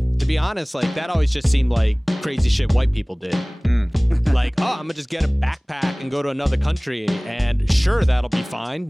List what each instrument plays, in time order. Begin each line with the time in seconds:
Already playing: fingered electric bass B1
0.20 closed hi-hat
0.82 snare, closed hi-hat
1.15 kick
1.44 fingered electric bass B1, kick, closed hi-hat
1.76 kick, closed hi-hat
2.08 snare, closed hi-hat
2.38 fingered electric bass G1, kick, closed hi-hat
2.69 fingered electric bass G#1, kick, closed hi-hat
3.32 snare, closed hi-hat
3.65 kick
3.94 fingered electric bass A#1, kick, closed hi-hat
4.26 kick, closed hi-hat
4.58 snare, closed hi-hat
4.89 closed hi-hat
5.20 fingered electric bass C#2, closed hi-hat
5.53 shaker
5.82 snare, closed hi-hat
6.15 shaker
6.45 fingered electric bass C#2, closed hi-hat
6.76 closed hi-hat, shaker
7.08 snare, closed hi-hat
7.39 fingered electric bass G1, closed hi-hat, shaker
7.70 fingered electric bass G#1, kick, closed hi-hat
8.02 kick, shaker
8.32 snare, closed hi-hat
8.65 shaker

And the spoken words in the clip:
to be honest, like that always just seemed like crazy shit white people did. like, oh, I'm gonna just get a backpack and go to another country, and sure, that'll be fine.